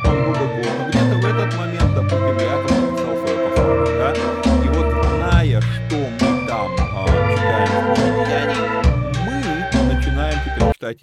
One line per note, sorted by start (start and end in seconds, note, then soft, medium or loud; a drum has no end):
0.04 0.90 C3 medium
0.04 0.44 A#3 medium
0.04 0.44 D4 soft
0.04 3.53 E4 medium
0.04 0.45 E4 medium
0.04 3.53 A#4 medium
0.04 0.34 C5 medium
0.04 3.53 D5 medium
0.04 kick loud
0.04 ride medium
0.34 0.63 A4 medium
0.34 ride medium
0.63 0.92 G4 medium
0.63 snare soft
0.63 ride medium
0.92 1.78 A#2 medium
0.92 1.22 A4 medium
0.92 snare loud
0.92 ride medium
1.22 1.49 A#3 soft
1.22 1.50 D4 soft
1.22 1.50 E4 medium
1.22 1.52 G4 medium
1.22 ride medium
1.51 1.80 E4 medium
1.51 ride medium
1.80 2.66 G2 medium
1.80 2.10 D4 medium
1.80 kick loud
1.80 ride medium
2.09 3.83 E3 medium
2.09 3.83 C4 medium
2.09 ride medium
2.39 ride medium
2.68 3.54 F2 medium
2.68 snare loud
2.68 ride medium
2.97 ride medium
3.27 ride medium
3.56 4.42 E2 medium
3.56 5.02 A#3 medium
3.56 5.03 D4 soft
3.56 5.03 E4 medium
3.56 7.05 E4 medium
3.56 7.05 A#4 medium
3.56 7.05 D5 medium
3.56 kick loud
3.56 ride medium
3.86 ride medium
4.15 snare soft
4.15 ride medium
4.43 5.30 D2 medium
4.43 snare loud
4.43 ride medium
4.73 ride medium
5.03 5.30 A#3 soft
5.03 5.30 D4 soft
5.03 5.30 E4 soft
5.03 kick medium
5.03 snare soft
5.03 ride medium
5.32 6.18 A#1 medium
5.32 kick loud
5.32 ride medium
5.61 ride medium
5.90 ride medium
6.19 7.06 F1 medium
6.19 6.50 D5 loud
6.19 snare loud
6.19 ride medium
6.48 6.79 C5 loud
6.48 ride medium
6.77 7.07 D5 medium
6.77 kick medium
6.77 ride medium
7.05 7.93 G1 medium
7.05 8.53 A3 medium
7.05 8.53 B3 medium
7.05 8.54 F4 medium
7.05 10.56 F4 medium
7.05 10.56 A4 medium
7.05 10.56 B4 medium
7.05 7.37 D5 medium
7.05 kick loud
7.05 ride medium
7.36 7.66 A4 medium
7.36 ride medium
7.66 7.95 G4 medium
7.66 snare soft
7.66 ride medium
7.95 8.82 A1 medium
7.95 8.25 A4 medium
7.95 snare loud
7.95 ride medium
8.25 8.54 G4 medium
8.25 ride medium
8.54 8.81 A3 soft
8.54 8.81 B3 soft
8.54 8.84 E4 medium
8.54 8.82 F4 medium
8.54 ride medium
8.83 9.69 B1 medium
8.83 9.13 D4 medium
8.83 kick loud
8.83 ride medium
9.14 10.72 G4 medium
9.14 ride medium
9.43 ride medium
9.71 10.57 C2 medium
9.71 snare loud
9.71 ride medium
10.02 ride medium
10.31 ride medium
10.60 10.72 D2 medium
10.60 10.72 A3 medium
10.60 10.72 B3 soft
10.60 10.72 F4 medium
10.60 10.72 A4 medium
10.60 10.72 D5 medium
10.60 kick loud
10.60 ride medium